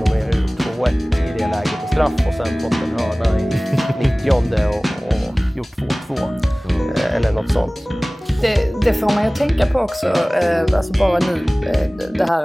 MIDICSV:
0, 0, Header, 1, 6, 480
1, 0, Start_track
1, 0, Key_signature, 5, "major"
1, 0, Tempo, 530973
1, 1015, Time_signature, 4, 2, 24, 8
1, 11109, End_track
2, 0, Start_track
2, 0, Title_t, "Soft synth lead"
2, 0, Program_c, 0, 80
2, 0, Note_on_c, 0, 78, 127
2, 741, Note_off_c, 0, 78, 0
2, 1264, Note_on_c, 0, 80, 111
2, 1370, Note_off_c, 0, 80, 0
2, 1503, Note_on_c, 0, 78, 108
2, 1982, Note_on_c, 0, 76, 89
2, 1996, Note_off_c, 0, 78, 0
2, 2459, Note_off_c, 0, 76, 0
2, 2703, Note_on_c, 0, 75, 101
2, 2809, Note_off_c, 0, 75, 0
2, 2939, Note_on_c, 0, 76, 127
2, 4341, Note_off_c, 0, 76, 0
2, 11109, End_track
3, 0, Start_track
3, 0, Title_t, "FM electric piano"
3, 0, Program_c, 1, 5
3, 0, Note_on_c, 1, 59, 69
3, 0, Note_on_c, 1, 63, 67
3, 0, Note_on_c, 1, 66, 60
3, 0, Note_on_c, 1, 70, 63
3, 0, Note_on_c, 1, 75, 71
3, 975, Note_off_c, 1, 59, 0
3, 976, Note_off_c, 1, 63, 0
3, 978, Note_off_c, 1, 66, 0
3, 980, Note_off_c, 1, 70, 0
3, 982, Note_off_c, 1, 75, 0
3, 1008, Note_on_c, 1, 59, 81
3, 1017, Note_on_c, 1, 64, 71
3, 1021, Note_on_c, 1, 68, 72
3, 1024, Note_on_c, 1, 76, 93
3, 2896, Note_off_c, 1, 59, 0
3, 2900, Note_off_c, 1, 64, 0
3, 2902, Note_off_c, 1, 68, 0
3, 2904, Note_off_c, 1, 76, 0
3, 2930, Note_on_c, 1, 58, 72
3, 2932, Note_on_c, 1, 61, 61
3, 2936, Note_on_c, 1, 64, 62
3, 2939, Note_on_c, 1, 66, 65
3, 2944, Note_on_c, 1, 73, 81
3, 4817, Note_off_c, 1, 58, 0
3, 4818, Note_off_c, 1, 61, 0
3, 4819, Note_off_c, 1, 64, 0
3, 4821, Note_off_c, 1, 66, 0
3, 4823, Note_off_c, 1, 73, 0
3, 5572, Note_on_c, 1, 51, 57
3, 5576, Note_on_c, 1, 58, 51
3, 5579, Note_on_c, 1, 75, 103
3, 5582, Note_on_c, 1, 61, 62
3, 5819, Note_on_c, 1, 73, 98
3, 5824, Note_off_c, 1, 75, 0
3, 5898, Note_off_c, 1, 51, 0
3, 5900, Note_off_c, 1, 58, 0
3, 5903, Note_off_c, 1, 61, 0
3, 6139, Note_on_c, 1, 71, 92
3, 6147, Note_off_c, 1, 73, 0
3, 6464, Note_on_c, 1, 70, 86
3, 6467, Note_off_c, 1, 71, 0
3, 6781, Note_on_c, 1, 68, 87
3, 6789, Note_off_c, 1, 70, 0
3, 6927, Note_off_c, 1, 68, 0
3, 6942, Note_on_c, 1, 70, 87
3, 7006, Note_off_c, 1, 70, 0
3, 7011, Note_on_c, 1, 51, 55
3, 7016, Note_on_c, 1, 70, 49
3, 7020, Note_on_c, 1, 61, 59
3, 7103, Note_on_c, 1, 71, 84
3, 7422, Note_on_c, 1, 66, 74
3, 7428, Note_off_c, 1, 71, 0
3, 7584, Note_off_c, 1, 66, 0
3, 7584, Note_on_c, 1, 68, 84
3, 7733, Note_off_c, 1, 70, 0
3, 7744, Note_off_c, 1, 68, 0
3, 7744, Note_on_c, 1, 70, 91
3, 7902, Note_on_c, 1, 71, 87
3, 7904, Note_off_c, 1, 70, 0
3, 8062, Note_on_c, 1, 68, 80
3, 8063, Note_off_c, 1, 71, 0
3, 8219, Note_on_c, 1, 70, 89
3, 8223, Note_off_c, 1, 68, 0
3, 8290, Note_off_c, 1, 70, 0
3, 8380, Note_on_c, 1, 71, 69
3, 8601, Note_off_c, 1, 71, 0
3, 8657, Note_off_c, 1, 51, 0
3, 8662, Note_off_c, 1, 61, 0
3, 8938, Note_on_c, 1, 75, 97
3, 9063, Note_on_c, 1, 76, 101
3, 9068, Note_off_c, 1, 75, 0
3, 9177, Note_on_c, 1, 75, 93
3, 9179, Note_off_c, 1, 76, 0
3, 9305, Note_on_c, 1, 71, 89
3, 9307, Note_off_c, 1, 75, 0
3, 9409, Note_off_c, 1, 71, 0
3, 9414, Note_on_c, 1, 54, 54
3, 9416, Note_on_c, 1, 68, 96
3, 9418, Note_on_c, 1, 56, 53
3, 9424, Note_on_c, 1, 63, 64
3, 9473, Note_off_c, 1, 68, 0
3, 9540, Note_on_c, 1, 66, 89
3, 9988, Note_off_c, 1, 66, 0
3, 10017, Note_on_c, 1, 64, 84
3, 10372, Note_on_c, 1, 68, 89
3, 10383, Note_off_c, 1, 64, 0
3, 10599, Note_off_c, 1, 54, 0
3, 10605, Note_off_c, 1, 56, 0
3, 10609, Note_off_c, 1, 63, 0
3, 10610, Note_on_c, 1, 54, 57
3, 10613, Note_on_c, 1, 75, 86
3, 10616, Note_on_c, 1, 56, 53
3, 10620, Note_on_c, 1, 63, 58
3, 10621, Note_off_c, 1, 68, 0
3, 10937, Note_off_c, 1, 54, 0
3, 10940, Note_off_c, 1, 56, 0
3, 10942, Note_off_c, 1, 63, 0
3, 11109, Note_off_c, 1, 75, 0
3, 11109, End_track
4, 0, Start_track
4, 0, Title_t, "Analog synth pad"
4, 0, Program_c, 2, 89
4, 0, Note_on_c, 2, 51, 86
4, 0, Note_on_c, 2, 54, 77
4, 0, Note_on_c, 2, 59, 82
4, 0, Note_on_c, 2, 68, 96
4, 0, Note_on_c, 2, 70, 81
4, 977, Note_off_c, 2, 54, 0
4, 978, Note_off_c, 2, 51, 0
4, 978, Note_off_c, 2, 70, 0
4, 979, Note_off_c, 2, 59, 0
4, 1018, Note_on_c, 2, 64, 75
4, 1019, Note_on_c, 2, 56, 85
4, 1019, Note_on_c, 2, 59, 83
4, 1020, Note_on_c, 2, 52, 89
4, 2900, Note_off_c, 2, 68, 0
4, 2918, Note_off_c, 2, 56, 0
4, 2918, Note_off_c, 2, 59, 0
4, 2918, Note_off_c, 2, 64, 0
4, 2939, Note_on_c, 2, 54, 79
4, 2939, Note_on_c, 2, 61, 76
4, 2939, Note_on_c, 2, 66, 93
4, 2940, Note_on_c, 2, 58, 82
4, 4822, Note_off_c, 2, 52, 0
4, 4838, Note_off_c, 2, 54, 0
4, 4838, Note_off_c, 2, 58, 0
4, 4838, Note_off_c, 2, 61, 0
4, 4838, Note_off_c, 2, 66, 0
4, 11109, End_track
5, 0, Start_track
5, 0, Title_t, "Slap bass"
5, 0, Program_c, 3, 36
5, 58, Note_on_c, 3, 37, 97
5, 237, Note_off_c, 3, 37, 0
5, 293, Note_on_c, 3, 35, 88
5, 474, Note_off_c, 3, 35, 0
5, 778, Note_on_c, 3, 39, 94
5, 957, Note_off_c, 3, 39, 0
5, 1015, Note_on_c, 3, 40, 106
5, 1195, Note_off_c, 3, 40, 0
5, 1255, Note_on_c, 3, 40, 95
5, 1435, Note_off_c, 3, 40, 0
5, 1736, Note_on_c, 3, 39, 97
5, 1915, Note_off_c, 3, 39, 0
5, 1976, Note_on_c, 3, 40, 96
5, 2155, Note_off_c, 3, 40, 0
5, 2216, Note_on_c, 3, 39, 91
5, 2395, Note_off_c, 3, 39, 0
5, 2455, Note_on_c, 3, 39, 104
5, 2635, Note_off_c, 3, 39, 0
5, 2695, Note_on_c, 3, 40, 95
5, 2935, Note_off_c, 3, 40, 0
5, 2935, Note_on_c, 3, 42, 106
5, 3115, Note_off_c, 3, 42, 0
5, 3175, Note_on_c, 3, 42, 97
5, 3355, Note_off_c, 3, 42, 0
5, 3656, Note_on_c, 3, 44, 97
5, 3898, Note_off_c, 3, 44, 0
5, 3898, Note_on_c, 3, 42, 99
5, 4077, Note_off_c, 3, 42, 0
5, 4134, Note_on_c, 3, 40, 82
5, 4314, Note_off_c, 3, 40, 0
5, 4618, Note_on_c, 3, 34, 96
5, 4797, Note_off_c, 3, 34, 0
5, 4856, Note_on_c, 3, 35, 97
5, 4951, Note_off_c, 3, 35, 0
5, 5223, Note_on_c, 3, 37, 85
5, 5307, Note_off_c, 3, 37, 0
5, 5577, Note_on_c, 3, 35, 94
5, 5756, Note_off_c, 3, 35, 0
5, 6052, Note_on_c, 3, 39, 78
5, 6233, Note_off_c, 3, 39, 0
5, 6422, Note_on_c, 3, 34, 77
5, 6506, Note_off_c, 3, 34, 0
5, 6538, Note_on_c, 3, 32, 93
5, 6632, Note_off_c, 3, 32, 0
5, 6662, Note_on_c, 3, 34, 80
5, 6747, Note_off_c, 3, 34, 0
5, 6775, Note_on_c, 3, 35, 102
5, 6870, Note_off_c, 3, 35, 0
5, 7142, Note_on_c, 3, 34, 97
5, 7227, Note_off_c, 3, 34, 0
5, 7496, Note_on_c, 3, 37, 85
5, 7676, Note_off_c, 3, 37, 0
5, 7973, Note_on_c, 3, 39, 83
5, 8154, Note_off_c, 3, 39, 0
5, 8341, Note_on_c, 3, 37, 78
5, 8426, Note_off_c, 3, 37, 0
5, 8453, Note_on_c, 3, 37, 90
5, 8549, Note_off_c, 3, 37, 0
5, 8580, Note_on_c, 3, 39, 86
5, 8665, Note_off_c, 3, 39, 0
5, 8696, Note_on_c, 3, 40, 106
5, 8791, Note_off_c, 3, 40, 0
5, 9062, Note_on_c, 3, 42, 88
5, 9146, Note_off_c, 3, 42, 0
5, 9414, Note_on_c, 3, 40, 86
5, 9594, Note_off_c, 3, 40, 0
5, 9891, Note_on_c, 3, 44, 82
5, 10072, Note_off_c, 3, 44, 0
5, 10261, Note_on_c, 3, 39, 87
5, 10346, Note_off_c, 3, 39, 0
5, 10378, Note_on_c, 3, 37, 85
5, 10472, Note_off_c, 3, 37, 0
5, 10501, Note_on_c, 3, 39, 85
5, 10586, Note_off_c, 3, 39, 0
5, 10615, Note_on_c, 3, 40, 101
5, 10711, Note_off_c, 3, 40, 0
5, 10980, Note_on_c, 3, 39, 86
5, 11065, Note_off_c, 3, 39, 0
5, 11109, End_track
6, 0, Start_track
6, 0, Title_t, "Drums"
6, 50, Note_on_c, 9, 62, 61
6, 50, Note_on_c, 9, 64, 83
6, 54, Note_on_c, 9, 42, 89
6, 59, Note_on_c, 9, 36, 127
6, 141, Note_off_c, 9, 62, 0
6, 141, Note_off_c, 9, 64, 0
6, 144, Note_off_c, 9, 42, 0
6, 149, Note_off_c, 9, 36, 0
6, 183, Note_on_c, 9, 42, 38
6, 274, Note_off_c, 9, 42, 0
6, 293, Note_on_c, 9, 36, 101
6, 295, Note_on_c, 9, 62, 36
6, 300, Note_on_c, 9, 42, 70
6, 384, Note_off_c, 9, 36, 0
6, 385, Note_off_c, 9, 62, 0
6, 390, Note_off_c, 9, 42, 0
6, 430, Note_on_c, 9, 42, 54
6, 521, Note_off_c, 9, 42, 0
6, 531, Note_on_c, 9, 63, 77
6, 540, Note_on_c, 9, 38, 115
6, 549, Note_on_c, 9, 39, 95
6, 621, Note_off_c, 9, 63, 0
6, 630, Note_off_c, 9, 38, 0
6, 639, Note_off_c, 9, 39, 0
6, 661, Note_on_c, 9, 42, 38
6, 751, Note_off_c, 9, 42, 0
6, 778, Note_on_c, 9, 36, 98
6, 779, Note_on_c, 9, 42, 85
6, 779, Note_on_c, 9, 63, 77
6, 869, Note_off_c, 9, 36, 0
6, 870, Note_off_c, 9, 42, 0
6, 870, Note_off_c, 9, 63, 0
6, 902, Note_on_c, 9, 42, 46
6, 992, Note_off_c, 9, 42, 0
6, 1014, Note_on_c, 9, 62, 54
6, 1016, Note_on_c, 9, 36, 127
6, 1017, Note_on_c, 9, 42, 83
6, 1105, Note_off_c, 9, 62, 0
6, 1106, Note_off_c, 9, 36, 0
6, 1107, Note_off_c, 9, 42, 0
6, 1142, Note_on_c, 9, 42, 37
6, 1233, Note_off_c, 9, 42, 0
6, 1254, Note_on_c, 9, 42, 69
6, 1258, Note_on_c, 9, 62, 57
6, 1344, Note_off_c, 9, 42, 0
6, 1349, Note_off_c, 9, 62, 0
6, 1387, Note_on_c, 9, 42, 62
6, 1478, Note_off_c, 9, 42, 0
6, 1492, Note_on_c, 9, 63, 73
6, 1496, Note_on_c, 9, 38, 109
6, 1505, Note_on_c, 9, 39, 92
6, 1582, Note_off_c, 9, 63, 0
6, 1586, Note_off_c, 9, 38, 0
6, 1595, Note_off_c, 9, 39, 0
6, 1625, Note_on_c, 9, 42, 38
6, 1716, Note_off_c, 9, 42, 0
6, 1731, Note_on_c, 9, 42, 72
6, 1736, Note_on_c, 9, 36, 91
6, 1737, Note_on_c, 9, 64, 65
6, 1822, Note_off_c, 9, 42, 0
6, 1826, Note_off_c, 9, 36, 0
6, 1827, Note_off_c, 9, 64, 0
6, 1863, Note_on_c, 9, 42, 47
6, 1953, Note_off_c, 9, 42, 0
6, 1968, Note_on_c, 9, 62, 58
6, 1969, Note_on_c, 9, 42, 94
6, 1977, Note_on_c, 9, 36, 127
6, 2058, Note_off_c, 9, 62, 0
6, 2060, Note_off_c, 9, 42, 0
6, 2067, Note_off_c, 9, 36, 0
6, 2097, Note_on_c, 9, 42, 37
6, 2188, Note_off_c, 9, 42, 0
6, 2214, Note_on_c, 9, 62, 36
6, 2215, Note_on_c, 9, 42, 71
6, 2304, Note_off_c, 9, 62, 0
6, 2305, Note_off_c, 9, 42, 0
6, 2345, Note_on_c, 9, 42, 52
6, 2435, Note_off_c, 9, 42, 0
6, 2448, Note_on_c, 9, 63, 80
6, 2456, Note_on_c, 9, 38, 118
6, 2465, Note_on_c, 9, 39, 98
6, 2538, Note_off_c, 9, 63, 0
6, 2547, Note_off_c, 9, 38, 0
6, 2555, Note_off_c, 9, 39, 0
6, 2579, Note_on_c, 9, 42, 37
6, 2669, Note_off_c, 9, 42, 0
6, 2697, Note_on_c, 9, 42, 87
6, 2698, Note_on_c, 9, 63, 80
6, 2787, Note_off_c, 9, 42, 0
6, 2788, Note_off_c, 9, 63, 0
6, 2818, Note_on_c, 9, 42, 52
6, 2908, Note_off_c, 9, 42, 0
6, 2933, Note_on_c, 9, 62, 52
6, 2935, Note_on_c, 9, 36, 121
6, 2936, Note_on_c, 9, 42, 78
6, 3023, Note_off_c, 9, 62, 0
6, 3026, Note_off_c, 9, 36, 0
6, 3026, Note_off_c, 9, 42, 0
6, 3063, Note_on_c, 9, 42, 39
6, 3154, Note_off_c, 9, 42, 0
6, 3173, Note_on_c, 9, 42, 65
6, 3175, Note_on_c, 9, 62, 56
6, 3263, Note_off_c, 9, 42, 0
6, 3265, Note_off_c, 9, 62, 0
6, 3308, Note_on_c, 9, 42, 58
6, 3398, Note_off_c, 9, 42, 0
6, 3410, Note_on_c, 9, 63, 75
6, 3417, Note_on_c, 9, 38, 107
6, 3426, Note_on_c, 9, 39, 84
6, 3500, Note_off_c, 9, 63, 0
6, 3507, Note_off_c, 9, 38, 0
6, 3516, Note_off_c, 9, 39, 0
6, 3652, Note_on_c, 9, 42, 71
6, 3657, Note_on_c, 9, 36, 90
6, 3659, Note_on_c, 9, 64, 68
6, 3743, Note_off_c, 9, 42, 0
6, 3747, Note_off_c, 9, 36, 0
6, 3749, Note_off_c, 9, 64, 0
6, 3784, Note_on_c, 9, 42, 49
6, 3875, Note_off_c, 9, 42, 0
6, 3889, Note_on_c, 9, 62, 59
6, 3889, Note_on_c, 9, 64, 84
6, 3894, Note_on_c, 9, 42, 94
6, 3898, Note_on_c, 9, 36, 127
6, 3980, Note_off_c, 9, 62, 0
6, 3980, Note_off_c, 9, 64, 0
6, 3984, Note_off_c, 9, 42, 0
6, 3989, Note_off_c, 9, 36, 0
6, 4021, Note_on_c, 9, 42, 39
6, 4111, Note_off_c, 9, 42, 0
6, 4133, Note_on_c, 9, 36, 95
6, 4133, Note_on_c, 9, 64, 78
6, 4139, Note_on_c, 9, 42, 68
6, 4223, Note_off_c, 9, 36, 0
6, 4223, Note_off_c, 9, 64, 0
6, 4229, Note_off_c, 9, 42, 0
6, 4268, Note_on_c, 9, 42, 52
6, 4359, Note_off_c, 9, 42, 0
6, 4370, Note_on_c, 9, 63, 78
6, 4378, Note_on_c, 9, 38, 119
6, 4386, Note_on_c, 9, 39, 94
6, 4460, Note_off_c, 9, 63, 0
6, 4468, Note_off_c, 9, 38, 0
6, 4477, Note_off_c, 9, 39, 0
6, 4500, Note_on_c, 9, 42, 40
6, 4501, Note_on_c, 9, 63, 42
6, 4590, Note_off_c, 9, 42, 0
6, 4592, Note_off_c, 9, 63, 0
6, 4617, Note_on_c, 9, 63, 80
6, 4618, Note_on_c, 9, 36, 94
6, 4618, Note_on_c, 9, 46, 81
6, 4708, Note_off_c, 9, 36, 0
6, 4708, Note_off_c, 9, 63, 0
6, 4709, Note_off_c, 9, 46, 0
6, 4741, Note_on_c, 9, 42, 47
6, 4831, Note_off_c, 9, 42, 0
6, 4856, Note_on_c, 9, 36, 109
6, 4857, Note_on_c, 9, 42, 73
6, 4947, Note_off_c, 9, 36, 0
6, 4947, Note_off_c, 9, 42, 0
6, 5094, Note_on_c, 9, 42, 70
6, 5184, Note_off_c, 9, 42, 0
6, 5334, Note_on_c, 9, 42, 86
6, 5335, Note_on_c, 9, 38, 108
6, 5344, Note_on_c, 9, 39, 81
6, 5424, Note_off_c, 9, 42, 0
6, 5426, Note_off_c, 9, 38, 0
6, 5435, Note_off_c, 9, 39, 0
6, 5572, Note_on_c, 9, 42, 68
6, 5662, Note_off_c, 9, 42, 0
6, 5814, Note_on_c, 9, 42, 90
6, 5818, Note_on_c, 9, 36, 124
6, 5904, Note_off_c, 9, 42, 0
6, 5908, Note_off_c, 9, 36, 0
6, 6052, Note_on_c, 9, 36, 89
6, 6057, Note_on_c, 9, 42, 71
6, 6142, Note_off_c, 9, 36, 0
6, 6148, Note_off_c, 9, 42, 0
6, 6294, Note_on_c, 9, 42, 84
6, 6297, Note_on_c, 9, 38, 112
6, 6306, Note_on_c, 9, 39, 90
6, 6384, Note_off_c, 9, 42, 0
6, 6387, Note_off_c, 9, 38, 0
6, 6396, Note_off_c, 9, 39, 0
6, 6537, Note_on_c, 9, 36, 98
6, 6537, Note_on_c, 9, 42, 81
6, 6628, Note_off_c, 9, 36, 0
6, 6628, Note_off_c, 9, 42, 0
6, 6776, Note_on_c, 9, 36, 125
6, 6776, Note_on_c, 9, 42, 81
6, 6866, Note_off_c, 9, 36, 0
6, 6866, Note_off_c, 9, 42, 0
6, 7013, Note_on_c, 9, 42, 69
6, 7104, Note_off_c, 9, 42, 0
6, 7252, Note_on_c, 9, 42, 82
6, 7254, Note_on_c, 9, 38, 102
6, 7263, Note_on_c, 9, 39, 79
6, 7343, Note_off_c, 9, 42, 0
6, 7344, Note_off_c, 9, 38, 0
6, 7353, Note_off_c, 9, 39, 0
6, 7491, Note_on_c, 9, 42, 68
6, 7496, Note_on_c, 9, 36, 88
6, 7581, Note_off_c, 9, 42, 0
6, 7586, Note_off_c, 9, 36, 0
6, 7733, Note_on_c, 9, 42, 94
6, 7738, Note_on_c, 9, 36, 120
6, 7823, Note_off_c, 9, 42, 0
6, 7828, Note_off_c, 9, 36, 0
6, 7973, Note_on_c, 9, 36, 98
6, 7980, Note_on_c, 9, 42, 67
6, 8063, Note_off_c, 9, 36, 0
6, 8070, Note_off_c, 9, 42, 0
6, 8213, Note_on_c, 9, 42, 89
6, 8217, Note_on_c, 9, 38, 112
6, 8226, Note_on_c, 9, 39, 90
6, 8304, Note_off_c, 9, 42, 0
6, 8307, Note_off_c, 9, 38, 0
6, 8316, Note_off_c, 9, 39, 0
6, 8457, Note_on_c, 9, 42, 82
6, 8547, Note_off_c, 9, 42, 0
6, 8581, Note_on_c, 9, 36, 96
6, 8671, Note_off_c, 9, 36, 0
6, 8696, Note_on_c, 9, 36, 121
6, 8697, Note_on_c, 9, 42, 77
6, 8786, Note_off_c, 9, 36, 0
6, 8787, Note_off_c, 9, 42, 0
6, 8934, Note_on_c, 9, 42, 67
6, 9025, Note_off_c, 9, 42, 0
6, 9174, Note_on_c, 9, 42, 88
6, 9175, Note_on_c, 9, 38, 101
6, 9184, Note_on_c, 9, 39, 80
6, 9264, Note_off_c, 9, 42, 0
6, 9266, Note_off_c, 9, 38, 0
6, 9275, Note_off_c, 9, 39, 0
6, 9413, Note_on_c, 9, 42, 69
6, 9503, Note_off_c, 9, 42, 0
6, 9652, Note_on_c, 9, 42, 92
6, 9657, Note_on_c, 9, 36, 122
6, 9743, Note_off_c, 9, 42, 0
6, 9747, Note_off_c, 9, 36, 0
6, 9891, Note_on_c, 9, 36, 86
6, 9895, Note_on_c, 9, 42, 69
6, 9982, Note_off_c, 9, 36, 0
6, 9986, Note_off_c, 9, 42, 0
6, 10131, Note_on_c, 9, 42, 87
6, 10135, Note_on_c, 9, 38, 116
6, 10144, Note_on_c, 9, 39, 95
6, 10222, Note_off_c, 9, 42, 0
6, 10225, Note_off_c, 9, 38, 0
6, 10234, Note_off_c, 9, 39, 0
6, 10377, Note_on_c, 9, 36, 99
6, 10377, Note_on_c, 9, 42, 81
6, 10467, Note_off_c, 9, 36, 0
6, 10468, Note_off_c, 9, 42, 0
6, 10615, Note_on_c, 9, 36, 116
6, 10616, Note_on_c, 9, 42, 80
6, 10706, Note_off_c, 9, 36, 0
6, 10707, Note_off_c, 9, 42, 0
6, 10854, Note_on_c, 9, 42, 71
6, 10945, Note_off_c, 9, 42, 0
6, 11109, End_track
0, 0, End_of_file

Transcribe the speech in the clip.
de hade gjort 2-1 i det läget på straff och sen fått en hörna i 90 och, och gjort 2-2. Mm. Eller något sånt. Det, det, får man ju tänka på också, eh, alltså bara nu eh, det här